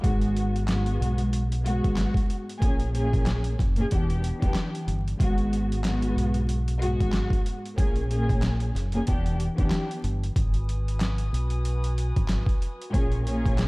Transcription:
0.01 G#1 G#2 G#3 B3 F#4, kick, closed hi-hat
0.21 closed hi-hat
0.37 closed hi-hat
0.56 closed hi-hat
0.67 G#2 G#3 B3 F#4, snare, clap, closed hi-hat
0.86 closed hi-hat
1.00 B1, closed hi-hat
1.18 closed hi-hat
1.33 closed hi-hat
1.52 closed hi-hat
1.63 G#2 G#3 B3 F#4, closed hi-hat
1.84 G#1, kick, closed hi-hat
1.97 snare, clap, closed hi-hat
2.14 kick, closed hi-hat
2.30 closed hi-hat
2.49 closed hi-hat
2.59 A#1 A#2 A#3 C#4 G#4, kick, closed hi-hat
2.80 closed hi-hat
2.92 A#2 A#3 C#4 G#4, closed hi-hat
3.13 kick, closed hi-hat
3.26 snare, clap, closed hi-hat
3.44 closed hi-hat
3.59 F#1, kick, snare, closed hi-hat
3.76 A#2 A#3 C#4, closed hi-hat
3.80 G#4
3.90 E1 E3 B3 D4 G4, kick, closed hi-hat
4.10 closed hi-hat
4.24 closed hi-hat
4.39 E1 E3 B3 D4 G4, kick, closed hi-hat
4.54 snare, clap, closed hi-hat
4.75 closed hi-hat
4.87 G1, closed hi-hat
5.08 closed hi-hat
5.17 G#1 G#2 G#3 B3 F#4, kick, closed hi-hat
5.38 closed hi-hat
5.53 closed hi-hat
5.72 closed hi-hat
5.83 G#2 G#3 B3 F#4, snare, clap, closed hi-hat
6.02 closed hi-hat
6.16 B1, closed hi-hat
6.34 closed hi-hat
6.49 closed hi-hat
6.68 closed hi-hat
6.79 G#2 G#3 B3 F#4, closed hi-hat
7.00 G#1, kick, closed hi-hat
7.12 snare, clap, closed hi-hat
7.30 kick, closed hi-hat
7.46 closed hi-hat
7.66 closed hi-hat
7.75 A#1 A#2 A#3 C#4 G#4, kick, closed hi-hat
7.96 closed hi-hat
8.08 A#2 A#3 C#4 G#4, closed hi-hat
8.29 kick, closed hi-hat
8.42 snare, clap, closed hi-hat
8.60 closed hi-hat
8.75 F#1, snare, closed hi-hat
8.92 A#2 A#3 C#4, closed hi-hat
8.96 G#4
9.06 E1 E3 B3 D4 G4, kick, closed hi-hat
9.26 closed hi-hat
9.40 closed hi-hat
9.55 E1 E3 B3 D4 G4, kick, closed hi-hat
9.70 snare, clap, closed hi-hat
9.91 closed hi-hat
10.04 G1, closed hi-hat
10.23 closed hi-hat
10.36 G#1 F#4 B4 G#5 D#6, kick, closed hi-hat
10.54 closed hi-hat
10.69 closed hi-hat
10.88 closed hi-hat
11.00 snare, clap, closed hi-hat
11.18 closed hi-hat
11.33 B1, closed hi-hat
11.50 closed hi-hat
11.65 closed hi-hat
11.84 closed hi-hat
11.98 closed hi-hat
12.16 G#1, kick, closed hi-hat
12.28 snare, clap, closed hi-hat
12.46 kick, closed hi-hat
12.62 closed hi-hat
12.81 closed hi-hat
12.92 A#1 A#2 A#3 C#4 F4 G#4 A#4 G#5 C#6, kick, closed hi-hat
13.12 closed hi-hat
13.24 A#2 A#3 C#4 G#4, closed hi-hat
13.46 kick, closed hi-hat
13.58 snare, clap, closed hi-hat

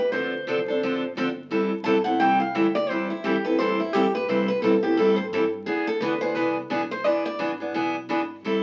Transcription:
Already playing: E2 B4
0.11 D2 D3 F3 C4 D4 A4 C5
0.47 B1 D3 F3 C4 D4 A4
0.68 C4 D4 A4
0.82 A1 D3 F3 C4 D4 A4
1.16 G1 D3 F3 C4 D4 A4
1.49 A1 E3 G3 C4 E4 A4
1.83 B1 E3 G3 C4 E4 A4 A5
2.04 C4 E4 A4 F#5
2.19 C2 E3 G3 C4 E4 A4 G5
2.40 F5
2.53 D2 E3 G3 C4 E4 A4 E5
2.75 D5
2.88 E2 E3 G3 C4 E4 A4 C5
3.09 E4, muted upright bass stroke
3.22 F2 E3 G3 C4 E4 G4 A4
3.45 C4 E4 A4 B4
3.58 G2 E3 G3 C4 E4 A4 C5
3.80 E4
3.92 A2 E3 G3 C4 E4 G4 A4
4.15 B4
4.26 C3 E3 G3 C4 E4 A4 C5
4.48 B4
4.60 B2 E3 G3 C4 E4 A4
4.83 C4 E4 G4 A4
4.95 A2 E3 G3 C4 E4 A4
4.99 A4
5.16 C5
5.30 G2 E3 G3 C4 E4 A4
5.64 E2 E3 B3 D4 G#4
5.87 A4
6.00 D2 E3 B3 D4 G#4 B4
6.21 B3 D4 G#4 C5
6.34 C2 E3 B3 D4 G#4 B4
6.70 B1 E3 B3 D4 G#4
6.91 C5
7.04 G#1 E3 B3 D4 G#4 D5
7.26 D5
7.39 A1 E3 B3 D4 G#4
7.60 B3 D4 G#4
7.74 B1 E3 B3 D4 G#4
8.09 G#1 E3 B3 D4 G#4
8.43 A1 E3 G3 C4 E4 A4

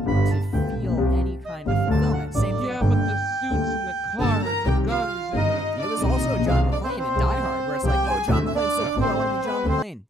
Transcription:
0.05 G1 G2 D3 G3 B3 F4 B5
0.31 A5
0.52 D2 D3 G3 B3 F4 G5
0.75 A#1
0.81 A1
0.85 A#1
0.91 B1
0.97 C2 C3 F3 G3 C4 G4
1.45 D#5
1.65 G1 G2 F3 G3 C4 G4 F5
1.87 D2 D3 F#3 A3 D4 A4 A5
2.13 F#5
2.35 A1 A2 F#3 A3 D4 A4 D5
2.70 F#5
2.81 G1 G2 G3 A#3 D4 A4 G5
3.50 D2 D3 G3 A#3 D4 A4
4.18 G1 G2 G3 A#3 D4 A4 A5
4.43 A#4 A#5
4.65 C2 C3 D#3 G3 C4 G4 G5
4.88 F4 F5
5.33 G1 G2 D#3 G3 C4 D#4 G4 D#5
5.37 D#5
5.80 D4 D5
6.01 C2 C3 D#3 G3 C4 D#4 G4 D#5
6.25 A#1
6.30 A1 A#1
6.41 B1
6.46 C2 C3 F3 G#3 C4 F4 G#4 F5
6.51 F5
6.72 D4 D5
6.84 C4 C5
6.89 B4
6.98 C4 C5
7.16 C2 C3 F3 G#3 C4 G#4
7.83 C2 C3 F3 G#3 C4 G4 G#4 G5
7.87 G5
8.08 G#4 G#5
8.28 D2 D3 A3 C4 E4 F#4 E5
8.46 E5
8.55 D4 D5
8.96 A1 A2 D3 A3 C4 F#4
9.00 C5
9.45 B3 B4
9.64 D2 D3 A3 C4 F#4 C5
9.70 C5

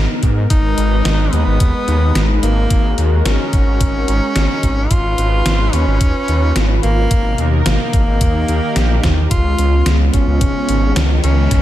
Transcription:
Already playing: B3 D#4 A#4
0.23 G#2, kick, closed hi-hat
0.50 G#1 G#3 D#4 B4, kick, closed hi-hat
0.78 G#1, closed hi-hat
1.05 G#1, snare, closed hi-hat
1.33 D#2 B3, closed hi-hat
1.46 G#1
1.60 D#2, kick, closed hi-hat
1.88 D#2, closed hi-hat
2.15 G#1, snare, closed hi-hat
2.43 G#1 A#3, closed hi-hat
2.70 G#1 F#4 A#4, kick, closed hi-hat
2.98 D#2, closed hi-hat
3.25 G#1 C#4, snare, closed hi-hat
3.53 G#1, kick, closed hi-hat
3.67 G#1
3.81 G#1, kick, closed hi-hat
4.08 G#1, closed hi-hat
4.36 G#1, snare, closed hi-hat
4.63 G#1, kick, closed hi-hat
4.91 G#1 C#4 F4 B4, kick, closed hi-hat
5.18 G#1, closed hi-hat
5.46 G#1, snare, closed hi-hat
5.73 D#2 C#4, closed hi-hat
5.87 G#1
6.01 D#2, kick, closed hi-hat
6.28 D#2, closed hi-hat
6.56 G#1, snare, closed hi-hat
6.83 G#1 A#3, closed hi-hat
7.11 G#1 B2 D#4 A#4, kick, closed hi-hat
7.38 D#2, closed hi-hat
7.66 G#1 A#3, snare, closed hi-hat
7.93 G#1, kick, closed hi-hat
8.07 G#1
8.21 D#2 D#3 G4 A#4, kick, closed hi-hat
8.48 D#2, closed hi-hat
8.76 A#1, snare, closed hi-hat
9.03 D#2, kick, snare, closed hi-hat
9.31 C#2 C#3 G#3 B3 F4, kick, closed hi-hat, riser
9.58 C#2, closed hi-hat
9.86 C#2, snare, closed hi-hat
10.14 G#1 C#4, kick, closed hi-hat
10.27 C#2
10.41 G#1, kick, closed hi-hat
10.69 G#1, closed hi-hat
10.96 C#2, snare, closed hi-hat
11.24 C#2 C#4, closed hi-hat
11.51 D#2 D#3 A#3 C#4 F#4, kick, closed hi-hat

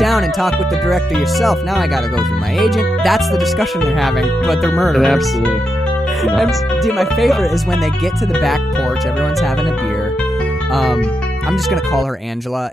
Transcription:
Already playing: C2 G4
0.11 F#4 E5
0.32 E4 D5
0.51 D2 A4
0.73 G4
0.82 C2
0.93 F#4 D5
1.13 E2 E4 C5
1.34 F#4
1.55 D2
1.75 E2 F#4
1.95 D2 A4
2.16 E2 B4
2.38 A4
2.46 F#2
2.57 G4 B4
2.77 F#4 B4
2.98 E4 E5
3.19 E2 G4
3.30 C5
3.40 F#4
3.60 E4 B4
3.81 B1 A4
4.01 G4
4.11 A1
4.23 F#4 B4
4.41 E2 E4
4.63 F#4
4.84 D2
5.04 E2 F#4 A4
5.24 B1 A4
5.45 C2 B4 C5
5.66 A4
5.76 D2
5.86 G4
6.07 F#4 D5
6.27 E4 E5
6.48 C2 G4 C5
6.69 F#4 C5
6.90 E4 D5
7.10 D2 A4
7.31 G4
7.40 C2
7.50 A1 F#4
7.70 G1 E4
7.93 F#4
8.13 A1
8.32 D2 F#4 B4
8.52 C2 A4
8.72 D2 F#4 C5
8.94 D2 A4
9.04 D5
9.16 F#4
9.36 A1 G4 C5
9.50 C5
9.57 F#4 B4
9.77 C2 A4
9.99 A4
10.19 C2 A4 C5
10.39 D2 F#4
10.60 D2 A4
10.82 F#4
11.01 C2 G4
11.22 F#4
11.42 D2 B4
11.63 A4 B4
11.83 C2 A4 C5

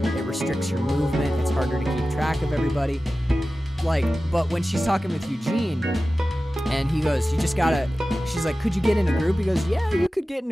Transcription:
Already playing: E2
0.04 G#3 C#4 E4, snare, ride
0.16 G#2, hi-hat pedal
0.40 E3 B3 C#4 G#4, ride
0.52 F#2 C#4 A#4, ride
0.68 A#4
0.77 G#4 B4, ride
0.88 E2, hi-hat pedal, ride
1.00 C#2
1.13 B1 D#3 A3 C#4 F#4 A4, snare, ride
1.24 D#2, ride
1.37 snare
1.49 snare, ride
1.61 C#2, hi-hat pedal, ride
1.85 D3 C4 F#4 B4, ride
1.97 D2, ride
2.21 snare, ride
2.33 B1, hi-hat pedal, ride
2.57 B3 E4 G#4, ride
2.69 C#2, ride
2.93 ride
3.06 B1, snare, hi-hat pedal, ride
3.29 B3 E4 G#4, kick, ride
3.42 C#2, ride
3.66 ride
3.77 D#2, hi-hat pedal, ride
4.02 E3 A#3 D4, ride
4.14 E2, ride
4.38 ride
4.50 F#2, hi-hat pedal, ride
4.74 E3 A#3 D4, ride
4.86 G2, ride
5.10 snare, ride
5.22 A2, hi-hat pedal, ride
5.46 D#3 A#3 C#4, ride
5.58 F#2, ride
5.82 B3 C#4 D#4 F#4 A#4, ride
5.94 D#2, snare, hi-hat pedal, ride
6.18 B4, ride
6.31 C#2, ride
6.54 G#4, ride
6.66 B1, snare, hi-hat pedal, ride
6.89 ride
7.02 D#2 A4, ride
7.26 ride
7.38 C#2, snare, hi-hat pedal, ride
7.62 B3 C4 E4 F#4 G#4, ride
7.75 C2, ride
7.98 B4, ride
8.11 B1, snare, hi-hat pedal, ride
8.34 B1 G#4, ride
8.47 C#2, ride
8.71 ride
8.83 D#2 A#4, snare, hi-hat pedal, ride
9.07 B3 C#4 D#4 E4 G#4, ride
9.20 E2, ride
9.43 ride
9.55 D#2, snare, hi-hat pedal, ride
9.79 ride
9.91 F#2 A3 C#4 E4 F#4 G#4, ride
10.03 snare

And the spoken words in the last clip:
It restricts your movement. It's harder to keep track of everybody. Like, but when she's talking with Eugene, and he goes, "You just gotta." She's like, "Could you get in a group?" He goes, "Yeah, you could get in